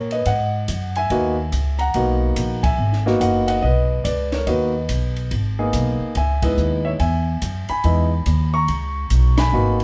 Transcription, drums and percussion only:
0.11 ride
0.26 kick, ride
0.68 kick, hi-hat pedal, ride
0.95 ride
1.10 kick, ride
1.52 kick, hi-hat pedal, ride
1.79 ride
1.94 kick, ride
2.36 kick, hi-hat pedal, ride
2.64 kick, ride
2.93 snare
3.07 snare
3.21 kick, hi-hat pedal, ride
3.48 ride
3.63 kick
4.05 kick, hi-hat pedal, ride
4.32 snare, ride
4.47 kick, ride
4.89 kick, hi-hat pedal, ride
5.16 ride
5.31 kick, ride
5.73 kick, hi-hat pedal, ride
6.15 kick, ride
6.42 kick, ride
6.57 hi-hat pedal
7.00 kick, ride
7.42 kick, hi-hat pedal, ride
7.69 ride
7.84 kick, ride
8.26 kick, hi-hat pedal, ride
8.68 kick, ride
9.10 kick, hi-hat pedal, ride
9.38 snare, ride
9.80 ride

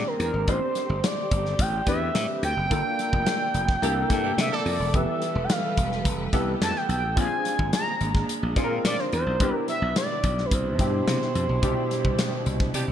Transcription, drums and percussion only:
0.20 closed hi-hat
0.48 kick, closed hi-hat
0.75 snare, closed hi-hat
1.04 snare, closed hi-hat
1.31 kick, closed hi-hat
1.46 snare
1.59 kick, closed hi-hat
1.87 kick, snare, closed hi-hat
2.15 snare, closed hi-hat
2.43 closed hi-hat
2.71 kick, closed hi-hat
2.99 snare, closed hi-hat
3.13 kick
3.26 snare, closed hi-hat
3.54 closed hi-hat
3.69 kick, snare
3.83 closed hi-hat
4.10 kick, snare, closed hi-hat
4.38 snare, closed hi-hat
4.53 snare
4.66 open hi-hat
4.94 kick, closed hi-hat
5.22 snare, closed hi-hat
5.50 snare, closed hi-hat
5.77 kick, closed hi-hat
5.92 snare
6.05 kick, closed hi-hat
6.33 kick, snare, closed hi-hat
6.62 snare, closed hi-hat
6.76 snare
6.90 closed hi-hat
7.17 kick, closed hi-hat
7.45 snare, closed hi-hat
7.59 kick
7.73 snare, closed hi-hat
8.01 closed hi-hat
8.15 kick, snare
8.29 closed hi-hat
8.56 kick, snare, closed hi-hat
8.85 snare, closed hi-hat
8.99 snare
9.13 closed hi-hat
9.40 kick, closed hi-hat
9.68 snare, closed hi-hat
9.96 snare, closed hi-hat
10.24 kick, closed hi-hat
10.38 snare
10.51 kick, closed hi-hat
10.79 kick, snare, closed hi-hat
11.08 snare, closed hi-hat
11.22 snare
11.35 closed hi-hat
11.63 kick, closed hi-hat
11.91 snare, closed hi-hat
12.05 kick
12.19 snare, closed hi-hat
12.46 closed hi-hat
12.60 kick, snare
12.74 closed hi-hat

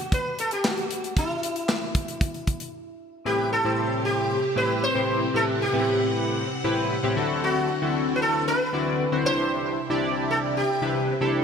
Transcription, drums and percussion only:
0.12 kick, closed hi-hat
0.39 closed hi-hat
0.51 closed hi-hat
0.64 snare, clap
0.78 closed hi-hat
0.91 closed hi-hat
1.04 closed hi-hat
1.17 kick, closed hi-hat
1.43 closed hi-hat
1.56 closed hi-hat
1.69 snare, clap
1.95 kick, closed hi-hat
2.08 closed hi-hat
2.21 kick, closed hi-hat
2.34 closed hi-hat
2.47 kick, closed hi-hat
2.60 closed hi-hat

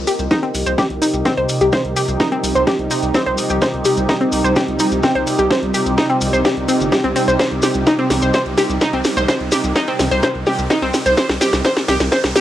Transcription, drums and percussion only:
0.07 open hi-hat, maracas
0.19 closed hi-hat, maracas
0.31 kick, snare, closed hi-hat, maracas
0.43 closed hi-hat
0.55 open hi-hat, maracas
0.66 closed hi-hat, maracas
0.78 kick, snare, closed hi-hat, maracas
0.90 closed hi-hat
1.02 open hi-hat, maracas
1.14 closed hi-hat, maracas
1.25 kick, snare, closed hi-hat, maracas
1.37 closed hi-hat
1.49 open hi-hat, maracas
1.61 closed hi-hat, maracas
1.72 kick, snare, closed hi-hat, maracas
1.85 closed hi-hat
1.96 open hi-hat, maracas
2.08 closed hi-hat, maracas
2.20 kick, snare, closed hi-hat, maracas
2.32 closed hi-hat
2.44 open hi-hat, maracas
2.56 closed hi-hat, maracas
2.67 kick, snare, closed hi-hat, maracas
2.79 closed hi-hat
2.91 open hi-hat, maracas
3.03 closed hi-hat, maracas
3.14 kick, snare, closed hi-hat, maracas
3.26 closed hi-hat
3.38 open hi-hat, maracas
3.50 closed hi-hat, maracas
3.62 kick, snare, closed hi-hat, maracas
3.74 closed hi-hat
3.85 open hi-hat, maracas
3.97 closed hi-hat, maracas
4.09 kick, snare, closed hi-hat, maracas
4.21 closed hi-hat
4.32 open hi-hat, maracas
4.45 closed hi-hat, maracas
4.56 kick, snare, closed hi-hat, maracas
4.68 closed hi-hat
4.79 open hi-hat, maracas
4.92 closed hi-hat, maracas
5.03 kick, snare, closed hi-hat, maracas
5.15 closed hi-hat
5.27 open hi-hat, maracas
5.39 closed hi-hat, maracas
5.51 kick, snare, closed hi-hat, maracas
5.63 closed hi-hat
5.74 open hi-hat, maracas
5.86 closed hi-hat, maracas
5.98 kick, snare, closed hi-hat, maracas
6.10 closed hi-hat
6.21 open hi-hat, maracas
6.33 closed hi-hat, maracas
6.45 kick, snare, closed hi-hat, maracas
6.57 closed hi-hat
6.69 open hi-hat, maracas
6.81 closed hi-hat, maracas
6.92 kick, snare, closed hi-hat, maracas
7.04 closed hi-hat
7.16 open hi-hat, maracas
7.28 closed hi-hat, maracas
7.39 kick, snare, closed hi-hat, maracas
7.51 closed hi-hat
7.62 snare, open hi-hat, maracas
7.74 closed hi-hat, maracas
7.87 kick, snare, closed hi-hat, maracas
7.99 closed hi-hat
8.10 snare, mid tom, open hi-hat, maracas
8.22 closed hi-hat, maracas
8.34 kick, snare, closed hi-hat, maracas
8.46 closed hi-hat
8.58 snare, open hi-hat, maracas
8.70 closed hi-hat, maracas
8.81 kick, snare, closed hi-hat, maracas
8.93 closed hi-hat
9.04 snare, open hi-hat, maracas
9.17 closed hi-hat, mid tom, maracas
9.28 kick, snare, closed hi-hat, maracas
9.41 closed hi-hat
9.52 snare, open hi-hat, maracas
9.64 closed hi-hat, maracas
9.76 kick, snare, closed hi-hat, maracas
9.88 closed hi-hat
9.99 snare, mid tom, open hi-hat, maracas
10.11 closed hi-hat, maracas
10.23 kick, snare, closed hi-hat, maracas
10.35 closed hi-hat
10.46 snare, mid tom, open hi-hat, maracas
10.58 closed hi-hat, maracas
10.70 kick, snare, closed hi-hat, maracas
10.82 closed hi-hat
10.94 snare, open hi-hat, maracas
11.06 closed hi-hat, maracas
11.17 kick, snare, closed hi-hat, maracas
11.30 snare, closed hi-hat
11.41 snare, open hi-hat, maracas
11.53 snare, closed hi-hat, maracas
11.65 kick, snare, closed hi-hat, maracas
11.77 snare, closed hi-hat
11.88 snare, mid tom, open hi-hat, maracas
12.00 snare, closed hi-hat, maracas
12.12 kick, snare, closed hi-hat, maracas
12.24 snare, closed hi-hat
12.36 snare, open hi-hat, maracas

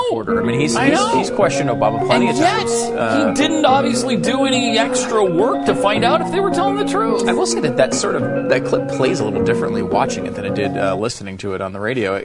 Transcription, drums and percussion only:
0.43 kendang slap
0.85 kendang high, kendang low
1.13 kendang high, kendang low
1.27 kendang slap
1.40 kendang low
1.83 kendang slap
1.98 kendang low
2.69 kendang slap
3.40 kendang high, kendang low
3.54 kendang slap
3.68 kendang low
3.96 kendang high
4.10 kendang slap
4.24 kendang low
4.53 kendang low
4.96 kendang slap
5.39 kendang high, kendang low
5.67 kendang high, kendang low
5.82 kendang slap
5.95 kendang low
6.39 kendang slap
6.53 kendang low
7.51 kendang slap
7.79 kendang slap
7.92 kendang high, kendang low
8.07 kendang slap
8.21 kendang low
8.50 kendang high
8.64 kendang slap
8.79 kendang low
8.92 kendang low
9.06 kendang high
9.20 kendang high
9.49 kendang slap
9.91 kendang high, kendang low
10.20 kendang high, kendang low
10.35 kendang slap
10.48 kendang low
10.92 kendang slap

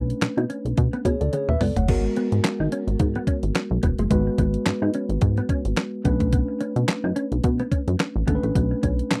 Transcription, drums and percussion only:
0.10 closed hi-hat
0.22 snare, clap, closed hi-hat
0.38 closed hi-hat
0.50 closed hi-hat
0.66 closed hi-hat
0.77 kick, closed hi-hat
0.93 closed hi-hat
1.05 kick, closed hi-hat
1.21 closed hi-hat
1.33 closed hi-hat, high tom
1.49 mid tom
1.61 mid tom, open hi-hat
1.76 closed hi-hat, floor tom
1.88 kick, crash
2.16 closed hi-hat
2.32 closed hi-hat
2.44 snare, clap, closed hi-hat
2.72 closed hi-hat
2.88 closed hi-hat
2.99 kick, closed hi-hat
3.15 closed hi-hat
3.27 kick, closed hi-hat
3.43 closed hi-hat
3.55 snare, clap, closed hi-hat
3.83 kick, closed hi-hat
3.99 closed hi-hat
4.11 kick, closed hi-hat
4.38 kick, closed hi-hat
4.54 closed hi-hat
4.66 snare, clap, closed hi-hat
4.94 closed hi-hat
5.10 closed hi-hat
5.21 kick, closed hi-hat
5.37 closed hi-hat
5.49 kick, closed hi-hat
5.65 closed hi-hat
5.76 snare, clap, closed hi-hat
6.05 kick, closed hi-hat
6.20 kick, closed hi-hat
6.33 kick, closed hi-hat
6.61 closed hi-hat
6.76 closed hi-hat
6.89 snare, clap, closed hi-hat
7.16 closed hi-hat
7.32 closed hi-hat
7.44 kick, closed hi-hat
7.59 closed hi-hat
7.72 kick, closed hi-hat
7.88 closed hi-hat
7.99 snare, clap, closed hi-hat
8.28 kick, closed hi-hat
8.43 closed hi-hat
8.55 kick, closed hi-hat
8.83 kick, closed hi-hat
8.99 closed hi-hat
9.11 snare, clap, closed hi-hat

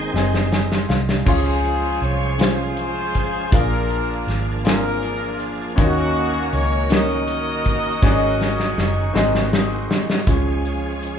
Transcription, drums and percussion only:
0.16 snare
0.34 snare
0.53 snare
0.72 snare
0.90 snare
1.09 snare
1.26 kick, crash
1.64 closed hi-hat
2.02 closed hi-hat
2.39 snare, closed hi-hat
2.77 closed hi-hat
3.15 kick, closed hi-hat
3.52 kick, closed hi-hat
3.90 closed hi-hat
4.28 snare, closed hi-hat
4.65 snare, closed hi-hat
5.03 closed hi-hat
5.40 closed hi-hat
5.78 kick, closed hi-hat
6.15 closed hi-hat
6.53 closed hi-hat
6.90 snare, closed hi-hat
7.28 closed hi-hat
7.65 kick, closed hi-hat
8.03 kick, snare
8.41 snare
8.60 snare
8.78 snare
9.16 snare
9.35 snare
9.53 snare
9.91 snare
10.10 snare
10.27 kick, closed hi-hat
10.65 closed hi-hat
11.03 closed hi-hat

